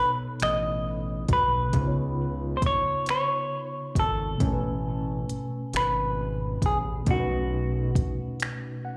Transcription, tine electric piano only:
Already playing: B2 B3 D#4 A4 C#5
1.69 C#3 B3
1.75 D#4 F4
1.81 C5
1.87 C#5
4.35 B2 A3
4.41 C#4 G#5
4.47 A#4
4.53 B4
7.01 B2 A3
7.07 C#4 D#4
7.14 A#4
7.20 B4
8.85 F#5

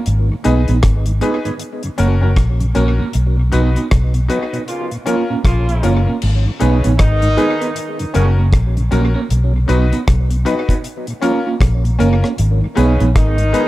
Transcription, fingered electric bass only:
0.07 G#1
0.46 B1
0.69 A#1
0.84 G#1
2.00 F#1
2.37 A#1
2.76 A#1
3.15 B1
3.54 B1
3.92 B1
5.45 A#1
5.85 F#1
6.23 G#1
6.62 B1
6.85 A#1
7.00 G#1
8.16 F#1
8.53 A#1
8.93 A#1
9.31 B1
9.69 B1
10.08 B1
11.61 A#1
12.01 F#1
12.39 G#1
12.78 B1
13.01 A#1
13.16 G#1

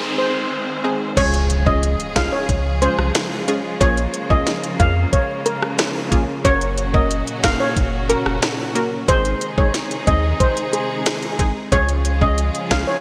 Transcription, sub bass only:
1.17 C#2
2.16 C2
2.49 C#2
2.98 C2
3.81 A#1
4.30 A#1
4.80 F2
6.12 A#1
6.45 F#1
7.44 F1
7.77 F#1
8.26 F1
9.08 G#1
9.58 G#1
10.07 D#2
11.39 G#1
11.72 C#2
12.71 C2

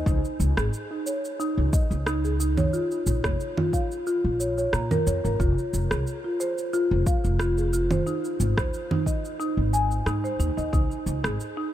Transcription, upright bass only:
0.06 C#2
0.40 C#2
0.57 G#1
1.58 C#2
1.91 C#2
3.06 A#1
3.24 F1
4.24 A#1
4.73 A#2
5.07 F2
5.25 G#1
5.40 F1
5.73 F1
5.91 C2
6.91 F1
7.25 F1
8.40 G#1
8.58 D#2
9.57 G#1
10.06 G#2
10.39 D#2
10.57 D#2
10.73 C#2
11.06 C#2
11.24 G#1

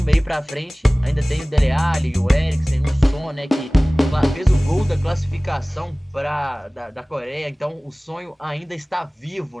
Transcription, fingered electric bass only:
0.86 B1
1.58 D#2
2.15 F#2
2.31 D#2
2.67 C#2
3.75 D#2
4.12 F1
4.47 F#1

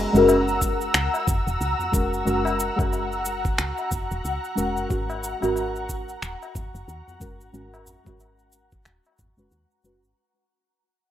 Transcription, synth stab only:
Already playing: G#3 C#4 F#4 A#4
0.13 G#3 C#4 F#4
0.17 A#4
1.92 G#3 C#4 F#4 A#4
2.25 G#3 C#4 F#4 A#4
2.76 G#3 C#4 F#4
2.80 A#4
4.55 G#3 C#4 F#4 A#4
4.89 G#3 C#4 F#4 A#4
5.40 G#3 C#4 F#4
5.44 A#4
7.20 G#3 C#4 F#4 A#4
7.53 G#3 C#4 F#4 A#4
8.05 G#3 C#4 F#4 A#4
9.37 G#3 C#4 F#4 B4
9.83 G#3 C#4 F#4 B4

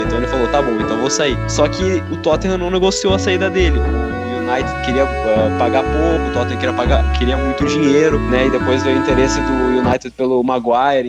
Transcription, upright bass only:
0.05 A1
0.80 F#2
1.30 A1
1.80 F#2
2.32 A1
3.09 F#2
3.59 C#2
4.10 F#2
4.60 C#2
5.36 F#2
5.86 C#2
6.35 F#2
6.85 C#2
7.60 F#2
8.11 A1
8.60 F#2
9.10 A1
9.84 F#2

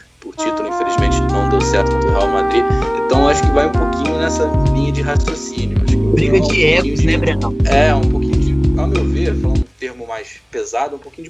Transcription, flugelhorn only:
0.38 D#4
0.69 F4
1.30 G4
1.60 A#4
2.21 G4
2.82 A#4
3.12 G4
3.74 F4
4.05 D#4

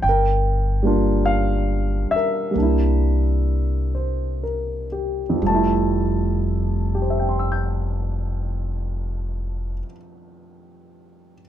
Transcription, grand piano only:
0.02 G5
0.09 A#4
0.83 G3 A#3 D4
0.87 F4
1.26 F5
2.11 E5
2.16 A#4
2.51 G3 A#3
2.58 D4
2.62 E4
3.95 C5
4.43 A#4
4.92 G4
5.29 F2
5.36 F3
5.42 G3
5.47 A3 A5
5.55 E4
6.95 G4
7.02 C5
7.10 E5
7.19 G5
7.29 C6
7.39 E6
7.52 G6

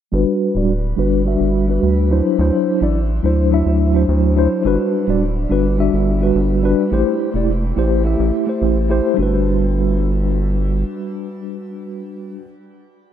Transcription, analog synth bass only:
0.13 G1
0.55 D1
0.98 G1
1.40 G1
1.83 D2
2.39 D2
2.81 A1
3.24 D2
3.66 D2
4.08 D2
4.65 G1
5.08 D1
5.50 G1
5.93 G1
6.35 G1
6.92 A1
7.34 E1
7.77 A1
8.19 A1
8.62 A1
9.18 G1

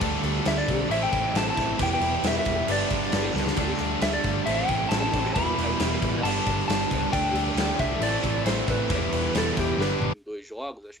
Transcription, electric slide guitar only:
0.48 E5
0.58 D5
0.92 E5
1.03 G5
1.37 A5
1.50 A5
1.83 G5
1.93 G5
2.27 E5
2.39 E5
2.71 D5
4.02 E5
4.13 D5
4.46 E5
4.55 G5
4.89 A5
5.00 A5
5.34 B5
6.23 A5
6.68 A5
7.13 G5
7.80 E5
8.03 D5
8.47 C5
8.70 B4
9.38 A4
9.60 G4
9.82 B4

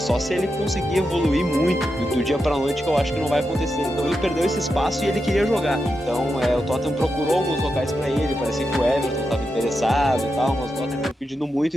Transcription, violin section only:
0.09 E5
0.38 G5
0.97 A#5
1.25 C6
2.12 G5
2.40 F5
3.56 A5
4.06 D6
4.13 C6
4.71 F5
5.56 A5
5.86 G5
6.15 F5
7.02 G5
7.30 A5
7.88 E5
8.17 G5
8.38 A#5
8.46 A5
9.04 G5
9.32 E5
9.90 A5
10.19 G5

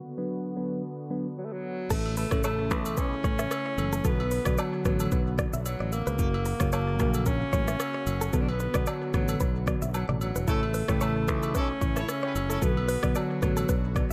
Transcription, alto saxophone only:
1.37 F#3
1.45 A3
1.53 F#3
1.91 A3
2.18 A3
2.44 A3
2.98 C#4
4.05 B3
4.58 F#3
4.85 F#3
5.66 F#3
5.93 A#3
6.73 A#3
7.26 C#4
8.34 B3
8.42 D4
8.49 B3
8.88 F#3
9.14 F#3
9.95 F#3
10.22 F#3
10.48 A3
11.02 A3
11.56 C#4
12.03 E4
12.09 C#4
12.63 B3
13.17 F#3
13.43 F#3

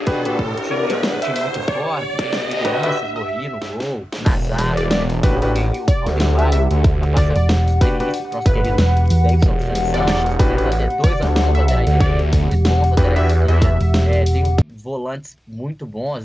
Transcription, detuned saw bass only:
Already playing: B1
0.26 A1
0.90 E1
2.19 E1
2.52 D2
2.65 D2
4.26 E1
5.23 A1
6.06 D2
6.50 C#2
6.71 D2
8.46 G1
9.42 E1
10.39 A1
11.23 D2
11.87 D2
12.97 E2
13.49 E2
14.59 E1

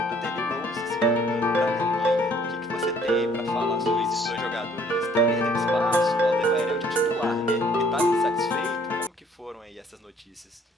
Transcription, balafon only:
Already playing: A4
1.02 D5
1.55 C5
2.05 C5
2.83 A4
3.02 C5
3.08 A#4
3.61 G4
3.86 A4
4.90 A#4
5.17 D5
5.68 C5
5.94 C5
6.19 C5
6.44 A#4
6.69 A4
6.96 A#4
7.48 A4
7.74 G4
8.00 F4

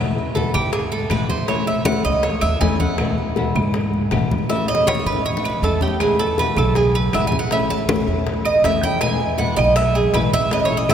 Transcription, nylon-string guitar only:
Already playing: B2 E3 G#3 B3
0.00 E4
0.15 G#3 B3 E4
0.34 B2 E3 G#3 B3 E4
0.53 G#3 B3 E4
0.72 muted nylon-string guitar stroke
1.10 B2 E3 G#3 B3 E4
1.28 G#3 B3 E4
1.47 E3 A3 C#4 E4
1.66 A3 C#4 E4
1.84 E3 A3 C#4 E4
2.04 A3 C#4 E4
2.23 muted nylon-string guitar stroke
2.61 E3 A3 C#4 E4
2.80 A3 C#4 E4
3.00 B2 E3 G#3 B3 E4
3.18 G#3 B3 E4
3.36 B2 E3 G#3 B3 E4
3.55 G#3 B3 E4
3.74 muted nylon-string guitar stroke
4.11 B2 E3 G#3 B3 E4
4.31 G#3 B3 E4
4.49 E3 A3 C#4 E4
4.68 A3 C#4 E4
4.87 E3 A3 C#4 E4
5.06 A3 C#4 E4
5.24 muted nylon-string guitar stroke
5.62 E3 A3 C#4 E4
5.81 A3 C#4 E4
6.00 B2 E3 G#3 B3 E4
6.20 G#3 B3 E4
6.38 B2 E3 G#3 B3 E4
6.57 G#3 B3 E4
6.76 muted nylon-string guitar stroke
7.13 B2 E3 G#3 B3 E4
7.32 G#3 B3 E4
7.50 E3 A3 C#4 E4
7.69 A3 C#4 E4
7.88 E3 A3 C#4 E4
8.07 A3 C#4 E4
8.26 muted nylon-string guitar stroke
8.63 E3 A3 C#4 E4
8.83 A3 C#4 E4
9.01 B2 E3 G#3 B3 E4
9.21 G#3 B3 E4
9.40 B2 E3 G#3 B3 E4
9.59 G#3 B3 E4
9.77 muted nylon-string guitar stroke
10.14 B2 E3 G#3 B3 E4
10.32 G#3 B3 E4
10.51 E3 A3 C#4 E4
10.71 A3 C#4 E4
10.89 E3 A3 C#4 E4

